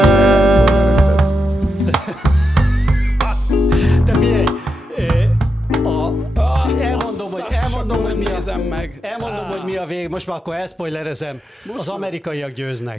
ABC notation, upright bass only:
X:1
M:4/4
L:1/16
Q:"Swing 16ths" 1/4=95
K:Gm
V:1 name="Upright bass" clef=bass
G,,,3 B,,,3 D,,4 F,,2 z2 D,,2 | G,,,8 =E,,,2 z4 z E,,, | A,,,2 A,,,6 D,,4 z3 D,, | G,,,8 z2 F,,,2 z3 D,, |
z2 G,,,6 z A,,, G,,2 z G,,, D,,2 |]